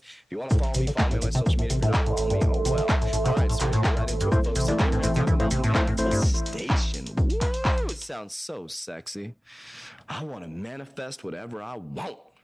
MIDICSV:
0, 0, Header, 1, 7, 480
1, 0, Start_track
1, 0, Tempo, 476190
1, 513, Time_signature, 4, 2, 24, 8
1, 10338, End_track
2, 0, Start_track
2, 0, Title_t, "Ambient pad"
2, 0, Program_c, 0, 92
2, 510, Note_on_c, 0, 69, 97
2, 760, Note_on_c, 0, 84, 82
2, 1122, Note_on_c, 0, 76, 70
2, 6272, Note_off_c, 0, 69, 0
2, 6273, Note_off_c, 0, 84, 0
2, 6274, Note_off_c, 0, 76, 0
2, 10338, End_track
3, 0, Start_track
3, 0, Title_t, "Tine electric piano"
3, 0, Program_c, 1, 4
3, 4352, Note_on_c, 1, 57, 88
3, 4352, Note_on_c, 1, 64, 83
3, 4352, Note_on_c, 1, 72, 104
3, 4427, Note_off_c, 1, 57, 0
3, 4427, Note_off_c, 1, 64, 0
3, 4427, Note_off_c, 1, 72, 0
3, 4719, Note_on_c, 1, 57, 75
3, 4719, Note_on_c, 1, 64, 70
3, 4719, Note_on_c, 1, 74, 84
3, 4825, Note_off_c, 1, 57, 0
3, 4825, Note_off_c, 1, 64, 0
3, 4825, Note_off_c, 1, 74, 0
3, 5073, Note_on_c, 1, 57, 85
3, 5073, Note_on_c, 1, 64, 76
3, 5073, Note_on_c, 1, 72, 89
3, 5147, Note_off_c, 1, 64, 0
3, 5147, Note_off_c, 1, 72, 0
3, 5148, Note_off_c, 1, 57, 0
3, 5439, Note_on_c, 1, 57, 89
3, 5439, Note_on_c, 1, 64, 81
3, 5439, Note_on_c, 1, 72, 98
3, 5506, Note_off_c, 1, 57, 0
3, 5506, Note_off_c, 1, 64, 0
3, 5506, Note_off_c, 1, 72, 0
3, 5792, Note_on_c, 1, 57, 90
3, 5792, Note_on_c, 1, 64, 79
3, 5792, Note_on_c, 1, 72, 95
3, 5867, Note_off_c, 1, 57, 0
3, 5867, Note_off_c, 1, 64, 0
3, 5867, Note_off_c, 1, 72, 0
3, 6032, Note_on_c, 1, 57, 91
3, 6032, Note_on_c, 1, 64, 81
3, 6032, Note_on_c, 1, 72, 100
3, 6246, Note_off_c, 1, 57, 0
3, 6246, Note_off_c, 1, 64, 0
3, 6246, Note_off_c, 1, 72, 0
3, 10338, End_track
4, 0, Start_track
4, 0, Title_t, "Analog synth pad"
4, 0, Program_c, 2, 89
4, 4353, Note_on_c, 2, 60, 84
4, 4354, Note_on_c, 2, 52, 77
4, 4354, Note_on_c, 2, 57, 69
4, 6254, Note_off_c, 2, 52, 0
4, 6254, Note_off_c, 2, 60, 0
4, 6255, Note_off_c, 2, 57, 0
4, 10338, End_track
5, 0, Start_track
5, 0, Title_t, "Acid bass"
5, 0, Program_c, 3, 38
5, 513, Note_on_c, 3, 45, 79
5, 583, Note_off_c, 3, 45, 0
5, 752, Note_on_c, 3, 48, 75
5, 858, Note_off_c, 3, 48, 0
5, 880, Note_on_c, 3, 50, 73
5, 917, Note_off_c, 3, 50, 0
5, 991, Note_on_c, 3, 57, 98
5, 1034, Note_off_c, 3, 57, 0
5, 1119, Note_on_c, 3, 45, 75
5, 1182, Note_off_c, 3, 45, 0
5, 1232, Note_on_c, 3, 45, 73
5, 1275, Note_off_c, 3, 45, 0
5, 1359, Note_on_c, 3, 48, 96
5, 1422, Note_off_c, 3, 48, 0
5, 1473, Note_on_c, 3, 52, 82
5, 1543, Note_off_c, 3, 52, 0
5, 1601, Note_on_c, 3, 45, 74
5, 1663, Note_off_c, 3, 45, 0
5, 1714, Note_on_c, 3, 48, 73
5, 1819, Note_off_c, 3, 48, 0
5, 1841, Note_on_c, 3, 45, 95
5, 1934, Note_off_c, 3, 45, 0
5, 2081, Note_on_c, 3, 45, 74
5, 2143, Note_off_c, 3, 45, 0
5, 2320, Note_on_c, 3, 43, 74
5, 2413, Note_off_c, 3, 43, 0
5, 2433, Note_on_c, 3, 45, 77
5, 2503, Note_off_c, 3, 45, 0
5, 2673, Note_on_c, 3, 48, 77
5, 2778, Note_off_c, 3, 48, 0
5, 2800, Note_on_c, 3, 50, 72
5, 2838, Note_off_c, 3, 50, 0
5, 2912, Note_on_c, 3, 57, 101
5, 2955, Note_off_c, 3, 57, 0
5, 3039, Note_on_c, 3, 45, 74
5, 3102, Note_off_c, 3, 45, 0
5, 3152, Note_on_c, 3, 45, 73
5, 3195, Note_off_c, 3, 45, 0
5, 3280, Note_on_c, 3, 48, 98
5, 3342, Note_off_c, 3, 48, 0
5, 3393, Note_on_c, 3, 52, 79
5, 3463, Note_off_c, 3, 52, 0
5, 3519, Note_on_c, 3, 45, 73
5, 3582, Note_off_c, 3, 45, 0
5, 3633, Note_on_c, 3, 48, 75
5, 3738, Note_off_c, 3, 48, 0
5, 3762, Note_on_c, 3, 45, 96
5, 3854, Note_off_c, 3, 45, 0
5, 4001, Note_on_c, 3, 45, 77
5, 4063, Note_off_c, 3, 45, 0
5, 4240, Note_on_c, 3, 43, 76
5, 4333, Note_off_c, 3, 43, 0
5, 4352, Note_on_c, 3, 45, 82
5, 4423, Note_off_c, 3, 45, 0
5, 4593, Note_on_c, 3, 48, 74
5, 4698, Note_off_c, 3, 48, 0
5, 4721, Note_on_c, 3, 50, 75
5, 4758, Note_off_c, 3, 50, 0
5, 4833, Note_on_c, 3, 57, 99
5, 4875, Note_off_c, 3, 57, 0
5, 4960, Note_on_c, 3, 45, 78
5, 5022, Note_off_c, 3, 45, 0
5, 5072, Note_on_c, 3, 45, 75
5, 5115, Note_off_c, 3, 45, 0
5, 5200, Note_on_c, 3, 48, 98
5, 5262, Note_off_c, 3, 48, 0
5, 5313, Note_on_c, 3, 52, 80
5, 5383, Note_off_c, 3, 52, 0
5, 5441, Note_on_c, 3, 45, 77
5, 5503, Note_off_c, 3, 45, 0
5, 5554, Note_on_c, 3, 48, 78
5, 5659, Note_off_c, 3, 48, 0
5, 5681, Note_on_c, 3, 45, 100
5, 5774, Note_off_c, 3, 45, 0
5, 5922, Note_on_c, 3, 45, 78
5, 5983, Note_off_c, 3, 45, 0
5, 6161, Note_on_c, 3, 43, 79
5, 6254, Note_off_c, 3, 43, 0
5, 10338, End_track
6, 0, Start_track
6, 0, Title_t, "Analog synth bass"
6, 0, Program_c, 4, 38
6, 753, Note_on_c, 4, 33, 94
6, 904, Note_off_c, 4, 33, 0
6, 1233, Note_on_c, 4, 33, 87
6, 1384, Note_off_c, 4, 33, 0
6, 1714, Note_on_c, 4, 33, 92
6, 1865, Note_off_c, 4, 33, 0
6, 2194, Note_on_c, 4, 33, 80
6, 2345, Note_off_c, 4, 33, 0
6, 2673, Note_on_c, 4, 33, 95
6, 2824, Note_off_c, 4, 33, 0
6, 3153, Note_on_c, 4, 33, 89
6, 3304, Note_off_c, 4, 33, 0
6, 3634, Note_on_c, 4, 33, 95
6, 3785, Note_off_c, 4, 33, 0
6, 4114, Note_on_c, 4, 33, 78
6, 4265, Note_off_c, 4, 33, 0
6, 4593, Note_on_c, 4, 33, 97
6, 4744, Note_off_c, 4, 33, 0
6, 5073, Note_on_c, 4, 33, 88
6, 5224, Note_off_c, 4, 33, 0
6, 5554, Note_on_c, 4, 33, 95
6, 5705, Note_off_c, 4, 33, 0
6, 6033, Note_on_c, 4, 33, 83
6, 6185, Note_off_c, 4, 33, 0
6, 10338, End_track
7, 0, Start_track
7, 0, Title_t, "Drums"
7, 502, Note_on_c, 9, 82, 86
7, 513, Note_on_c, 9, 36, 110
7, 513, Note_on_c, 9, 70, 50
7, 602, Note_off_c, 9, 82, 0
7, 613, Note_off_c, 9, 70, 0
7, 614, Note_off_c, 9, 36, 0
7, 635, Note_on_c, 9, 38, 43
7, 640, Note_on_c, 9, 42, 34
7, 735, Note_off_c, 9, 38, 0
7, 741, Note_off_c, 9, 42, 0
7, 747, Note_on_c, 9, 70, 87
7, 752, Note_on_c, 9, 38, 36
7, 753, Note_on_c, 9, 46, 91
7, 753, Note_on_c, 9, 82, 57
7, 847, Note_off_c, 9, 70, 0
7, 853, Note_off_c, 9, 38, 0
7, 854, Note_off_c, 9, 46, 0
7, 854, Note_off_c, 9, 82, 0
7, 876, Note_on_c, 9, 38, 39
7, 880, Note_on_c, 9, 42, 60
7, 883, Note_on_c, 9, 70, 37
7, 976, Note_off_c, 9, 38, 0
7, 981, Note_off_c, 9, 42, 0
7, 984, Note_off_c, 9, 70, 0
7, 991, Note_on_c, 9, 39, 109
7, 992, Note_on_c, 9, 38, 109
7, 992, Note_on_c, 9, 82, 83
7, 993, Note_on_c, 9, 36, 107
7, 1000, Note_on_c, 9, 70, 45
7, 1092, Note_off_c, 9, 39, 0
7, 1093, Note_off_c, 9, 38, 0
7, 1093, Note_off_c, 9, 82, 0
7, 1094, Note_off_c, 9, 36, 0
7, 1101, Note_off_c, 9, 70, 0
7, 1117, Note_on_c, 9, 38, 47
7, 1120, Note_on_c, 9, 42, 35
7, 1121, Note_on_c, 9, 70, 31
7, 1217, Note_off_c, 9, 38, 0
7, 1221, Note_off_c, 9, 42, 0
7, 1222, Note_off_c, 9, 70, 0
7, 1226, Note_on_c, 9, 70, 82
7, 1230, Note_on_c, 9, 82, 66
7, 1232, Note_on_c, 9, 46, 88
7, 1326, Note_off_c, 9, 70, 0
7, 1331, Note_off_c, 9, 82, 0
7, 1333, Note_off_c, 9, 46, 0
7, 1360, Note_on_c, 9, 42, 62
7, 1363, Note_on_c, 9, 70, 35
7, 1365, Note_off_c, 9, 42, 0
7, 1365, Note_on_c, 9, 42, 39
7, 1464, Note_off_c, 9, 70, 0
7, 1466, Note_off_c, 9, 42, 0
7, 1471, Note_on_c, 9, 82, 77
7, 1473, Note_on_c, 9, 36, 106
7, 1473, Note_on_c, 9, 70, 47
7, 1572, Note_off_c, 9, 82, 0
7, 1574, Note_off_c, 9, 36, 0
7, 1574, Note_off_c, 9, 70, 0
7, 1600, Note_on_c, 9, 42, 52
7, 1701, Note_off_c, 9, 42, 0
7, 1712, Note_on_c, 9, 38, 33
7, 1712, Note_on_c, 9, 82, 58
7, 1713, Note_on_c, 9, 46, 101
7, 1717, Note_on_c, 9, 70, 93
7, 1812, Note_off_c, 9, 38, 0
7, 1812, Note_off_c, 9, 82, 0
7, 1814, Note_off_c, 9, 46, 0
7, 1818, Note_off_c, 9, 70, 0
7, 1840, Note_on_c, 9, 42, 61
7, 1850, Note_on_c, 9, 70, 36
7, 1941, Note_off_c, 9, 42, 0
7, 1951, Note_off_c, 9, 70, 0
7, 1951, Note_on_c, 9, 70, 49
7, 1953, Note_on_c, 9, 36, 105
7, 1953, Note_on_c, 9, 39, 107
7, 1955, Note_on_c, 9, 38, 106
7, 1957, Note_on_c, 9, 82, 78
7, 2052, Note_off_c, 9, 70, 0
7, 2053, Note_off_c, 9, 39, 0
7, 2054, Note_off_c, 9, 36, 0
7, 2056, Note_off_c, 9, 38, 0
7, 2058, Note_off_c, 9, 82, 0
7, 2081, Note_on_c, 9, 42, 52
7, 2182, Note_off_c, 9, 42, 0
7, 2186, Note_on_c, 9, 70, 79
7, 2193, Note_on_c, 9, 46, 88
7, 2193, Note_on_c, 9, 82, 69
7, 2287, Note_off_c, 9, 70, 0
7, 2294, Note_off_c, 9, 46, 0
7, 2294, Note_off_c, 9, 82, 0
7, 2321, Note_on_c, 9, 42, 60
7, 2324, Note_on_c, 9, 70, 33
7, 2422, Note_off_c, 9, 42, 0
7, 2425, Note_off_c, 9, 70, 0
7, 2429, Note_on_c, 9, 82, 81
7, 2431, Note_on_c, 9, 70, 49
7, 2433, Note_on_c, 9, 36, 114
7, 2530, Note_off_c, 9, 82, 0
7, 2532, Note_off_c, 9, 70, 0
7, 2534, Note_off_c, 9, 36, 0
7, 2561, Note_on_c, 9, 42, 34
7, 2661, Note_off_c, 9, 42, 0
7, 2673, Note_on_c, 9, 46, 95
7, 2673, Note_on_c, 9, 82, 64
7, 2680, Note_on_c, 9, 70, 97
7, 2773, Note_off_c, 9, 82, 0
7, 2774, Note_off_c, 9, 46, 0
7, 2780, Note_off_c, 9, 70, 0
7, 2799, Note_on_c, 9, 70, 38
7, 2800, Note_on_c, 9, 38, 37
7, 2801, Note_on_c, 9, 42, 62
7, 2900, Note_off_c, 9, 70, 0
7, 2901, Note_off_c, 9, 38, 0
7, 2902, Note_off_c, 9, 42, 0
7, 2909, Note_on_c, 9, 38, 101
7, 2909, Note_on_c, 9, 82, 75
7, 2912, Note_on_c, 9, 39, 110
7, 2913, Note_on_c, 9, 36, 114
7, 2914, Note_on_c, 9, 70, 52
7, 3009, Note_off_c, 9, 38, 0
7, 3010, Note_off_c, 9, 82, 0
7, 3013, Note_off_c, 9, 39, 0
7, 3014, Note_off_c, 9, 36, 0
7, 3015, Note_off_c, 9, 70, 0
7, 3040, Note_on_c, 9, 70, 39
7, 3041, Note_on_c, 9, 42, 33
7, 3044, Note_on_c, 9, 38, 41
7, 3141, Note_off_c, 9, 70, 0
7, 3142, Note_off_c, 9, 42, 0
7, 3145, Note_off_c, 9, 38, 0
7, 3153, Note_on_c, 9, 82, 59
7, 3154, Note_on_c, 9, 46, 90
7, 3155, Note_on_c, 9, 70, 90
7, 3254, Note_off_c, 9, 46, 0
7, 3254, Note_off_c, 9, 82, 0
7, 3256, Note_off_c, 9, 70, 0
7, 3277, Note_on_c, 9, 70, 41
7, 3281, Note_on_c, 9, 42, 60
7, 3378, Note_off_c, 9, 70, 0
7, 3381, Note_off_c, 9, 42, 0
7, 3393, Note_on_c, 9, 36, 113
7, 3396, Note_on_c, 9, 70, 49
7, 3397, Note_on_c, 9, 82, 75
7, 3494, Note_off_c, 9, 36, 0
7, 3497, Note_off_c, 9, 70, 0
7, 3497, Note_off_c, 9, 82, 0
7, 3521, Note_on_c, 9, 42, 52
7, 3524, Note_off_c, 9, 42, 0
7, 3524, Note_on_c, 9, 42, 38
7, 3623, Note_on_c, 9, 70, 83
7, 3625, Note_off_c, 9, 42, 0
7, 3632, Note_on_c, 9, 38, 34
7, 3633, Note_on_c, 9, 39, 61
7, 3634, Note_on_c, 9, 46, 106
7, 3635, Note_on_c, 9, 82, 66
7, 3724, Note_off_c, 9, 70, 0
7, 3733, Note_off_c, 9, 38, 0
7, 3734, Note_off_c, 9, 39, 0
7, 3734, Note_off_c, 9, 46, 0
7, 3736, Note_off_c, 9, 82, 0
7, 3755, Note_on_c, 9, 70, 42
7, 3756, Note_on_c, 9, 42, 42
7, 3760, Note_off_c, 9, 42, 0
7, 3760, Note_on_c, 9, 42, 59
7, 3856, Note_off_c, 9, 70, 0
7, 3861, Note_off_c, 9, 42, 0
7, 3872, Note_on_c, 9, 39, 115
7, 3873, Note_on_c, 9, 36, 108
7, 3873, Note_on_c, 9, 82, 79
7, 3874, Note_on_c, 9, 38, 102
7, 3876, Note_on_c, 9, 70, 52
7, 3973, Note_off_c, 9, 39, 0
7, 3974, Note_off_c, 9, 36, 0
7, 3974, Note_off_c, 9, 82, 0
7, 3975, Note_off_c, 9, 38, 0
7, 3976, Note_off_c, 9, 70, 0
7, 4000, Note_on_c, 9, 42, 48
7, 4100, Note_off_c, 9, 42, 0
7, 4111, Note_on_c, 9, 82, 60
7, 4112, Note_on_c, 9, 46, 92
7, 4114, Note_on_c, 9, 70, 86
7, 4211, Note_off_c, 9, 82, 0
7, 4213, Note_off_c, 9, 46, 0
7, 4215, Note_off_c, 9, 70, 0
7, 4240, Note_on_c, 9, 42, 61
7, 4243, Note_on_c, 9, 70, 36
7, 4341, Note_off_c, 9, 42, 0
7, 4344, Note_off_c, 9, 70, 0
7, 4351, Note_on_c, 9, 82, 79
7, 4353, Note_on_c, 9, 36, 122
7, 4357, Note_on_c, 9, 70, 49
7, 4452, Note_off_c, 9, 82, 0
7, 4453, Note_off_c, 9, 36, 0
7, 4458, Note_off_c, 9, 70, 0
7, 4478, Note_on_c, 9, 38, 50
7, 4480, Note_on_c, 9, 42, 33
7, 4579, Note_off_c, 9, 38, 0
7, 4581, Note_off_c, 9, 42, 0
7, 4590, Note_on_c, 9, 70, 85
7, 4592, Note_on_c, 9, 38, 37
7, 4592, Note_on_c, 9, 46, 98
7, 4596, Note_on_c, 9, 82, 62
7, 4691, Note_off_c, 9, 70, 0
7, 4693, Note_off_c, 9, 38, 0
7, 4693, Note_off_c, 9, 46, 0
7, 4696, Note_off_c, 9, 82, 0
7, 4720, Note_on_c, 9, 42, 58
7, 4722, Note_on_c, 9, 38, 44
7, 4722, Note_on_c, 9, 70, 40
7, 4821, Note_off_c, 9, 42, 0
7, 4823, Note_off_c, 9, 38, 0
7, 4823, Note_off_c, 9, 70, 0
7, 4826, Note_on_c, 9, 38, 107
7, 4827, Note_on_c, 9, 70, 46
7, 4832, Note_on_c, 9, 39, 108
7, 4833, Note_on_c, 9, 36, 120
7, 4835, Note_on_c, 9, 82, 83
7, 4926, Note_off_c, 9, 38, 0
7, 4928, Note_off_c, 9, 70, 0
7, 4933, Note_off_c, 9, 36, 0
7, 4933, Note_off_c, 9, 39, 0
7, 4936, Note_off_c, 9, 82, 0
7, 4957, Note_on_c, 9, 38, 55
7, 4961, Note_on_c, 9, 42, 33
7, 4965, Note_on_c, 9, 70, 36
7, 5058, Note_off_c, 9, 38, 0
7, 5062, Note_off_c, 9, 42, 0
7, 5063, Note_on_c, 9, 82, 69
7, 5065, Note_off_c, 9, 70, 0
7, 5074, Note_on_c, 9, 46, 92
7, 5074, Note_on_c, 9, 70, 97
7, 5164, Note_off_c, 9, 82, 0
7, 5174, Note_off_c, 9, 46, 0
7, 5175, Note_off_c, 9, 70, 0
7, 5199, Note_on_c, 9, 70, 40
7, 5201, Note_on_c, 9, 42, 59
7, 5300, Note_off_c, 9, 70, 0
7, 5302, Note_off_c, 9, 42, 0
7, 5312, Note_on_c, 9, 36, 120
7, 5313, Note_on_c, 9, 82, 85
7, 5315, Note_on_c, 9, 70, 53
7, 5413, Note_off_c, 9, 36, 0
7, 5414, Note_off_c, 9, 82, 0
7, 5415, Note_off_c, 9, 70, 0
7, 5441, Note_on_c, 9, 42, 52
7, 5541, Note_off_c, 9, 42, 0
7, 5549, Note_on_c, 9, 70, 102
7, 5554, Note_on_c, 9, 38, 42
7, 5554, Note_on_c, 9, 46, 111
7, 5564, Note_on_c, 9, 82, 68
7, 5650, Note_off_c, 9, 70, 0
7, 5654, Note_off_c, 9, 46, 0
7, 5655, Note_off_c, 9, 38, 0
7, 5665, Note_off_c, 9, 82, 0
7, 5681, Note_on_c, 9, 42, 59
7, 5681, Note_on_c, 9, 70, 43
7, 5782, Note_off_c, 9, 42, 0
7, 5782, Note_off_c, 9, 70, 0
7, 5791, Note_on_c, 9, 38, 110
7, 5793, Note_on_c, 9, 36, 116
7, 5793, Note_on_c, 9, 39, 116
7, 5797, Note_on_c, 9, 70, 55
7, 5801, Note_on_c, 9, 82, 87
7, 5891, Note_off_c, 9, 38, 0
7, 5893, Note_off_c, 9, 36, 0
7, 5894, Note_off_c, 9, 39, 0
7, 5898, Note_off_c, 9, 70, 0
7, 5902, Note_off_c, 9, 82, 0
7, 5921, Note_on_c, 9, 42, 50
7, 6021, Note_on_c, 9, 70, 89
7, 6022, Note_off_c, 9, 42, 0
7, 6033, Note_on_c, 9, 46, 92
7, 6034, Note_on_c, 9, 82, 73
7, 6122, Note_off_c, 9, 70, 0
7, 6134, Note_off_c, 9, 46, 0
7, 6134, Note_off_c, 9, 82, 0
7, 6161, Note_on_c, 9, 70, 40
7, 6162, Note_on_c, 9, 42, 61
7, 6262, Note_off_c, 9, 42, 0
7, 6262, Note_off_c, 9, 70, 0
7, 6273, Note_on_c, 9, 36, 120
7, 6281, Note_on_c, 9, 82, 80
7, 6373, Note_off_c, 9, 36, 0
7, 6381, Note_off_c, 9, 82, 0
7, 6401, Note_on_c, 9, 42, 32
7, 6502, Note_off_c, 9, 42, 0
7, 6511, Note_on_c, 9, 82, 60
7, 6513, Note_on_c, 9, 46, 99
7, 6612, Note_off_c, 9, 82, 0
7, 6614, Note_off_c, 9, 46, 0
7, 6637, Note_on_c, 9, 38, 34
7, 6641, Note_on_c, 9, 42, 58
7, 6738, Note_off_c, 9, 38, 0
7, 6742, Note_off_c, 9, 42, 0
7, 6753, Note_on_c, 9, 36, 116
7, 6753, Note_on_c, 9, 39, 109
7, 6753, Note_on_c, 9, 82, 74
7, 6755, Note_on_c, 9, 38, 104
7, 6854, Note_off_c, 9, 36, 0
7, 6854, Note_off_c, 9, 39, 0
7, 6854, Note_off_c, 9, 82, 0
7, 6856, Note_off_c, 9, 38, 0
7, 6879, Note_on_c, 9, 38, 43
7, 6882, Note_on_c, 9, 42, 35
7, 6980, Note_off_c, 9, 38, 0
7, 6983, Note_off_c, 9, 42, 0
7, 6994, Note_on_c, 9, 46, 91
7, 6999, Note_on_c, 9, 82, 75
7, 7095, Note_off_c, 9, 46, 0
7, 7099, Note_off_c, 9, 82, 0
7, 7122, Note_on_c, 9, 42, 60
7, 7223, Note_off_c, 9, 42, 0
7, 7233, Note_on_c, 9, 36, 117
7, 7236, Note_on_c, 9, 82, 93
7, 7334, Note_off_c, 9, 36, 0
7, 7337, Note_off_c, 9, 82, 0
7, 7356, Note_on_c, 9, 42, 44
7, 7362, Note_off_c, 9, 42, 0
7, 7362, Note_on_c, 9, 42, 50
7, 7462, Note_off_c, 9, 42, 0
7, 7470, Note_on_c, 9, 38, 41
7, 7473, Note_on_c, 9, 36, 65
7, 7473, Note_on_c, 9, 39, 61
7, 7474, Note_on_c, 9, 46, 109
7, 7477, Note_on_c, 9, 82, 70
7, 7571, Note_off_c, 9, 38, 0
7, 7574, Note_off_c, 9, 36, 0
7, 7574, Note_off_c, 9, 39, 0
7, 7575, Note_off_c, 9, 46, 0
7, 7578, Note_off_c, 9, 82, 0
7, 7598, Note_on_c, 9, 42, 42
7, 7600, Note_off_c, 9, 42, 0
7, 7600, Note_on_c, 9, 42, 59
7, 7701, Note_off_c, 9, 42, 0
7, 7710, Note_on_c, 9, 38, 118
7, 7712, Note_on_c, 9, 39, 113
7, 7714, Note_on_c, 9, 36, 112
7, 7716, Note_on_c, 9, 82, 83
7, 7810, Note_off_c, 9, 38, 0
7, 7813, Note_off_c, 9, 39, 0
7, 7814, Note_off_c, 9, 36, 0
7, 7817, Note_off_c, 9, 82, 0
7, 7841, Note_on_c, 9, 42, 47
7, 7941, Note_off_c, 9, 42, 0
7, 7954, Note_on_c, 9, 46, 91
7, 7958, Note_on_c, 9, 82, 73
7, 8054, Note_off_c, 9, 46, 0
7, 8059, Note_off_c, 9, 82, 0
7, 8081, Note_on_c, 9, 42, 62
7, 8182, Note_off_c, 9, 42, 0
7, 10338, End_track
0, 0, End_of_file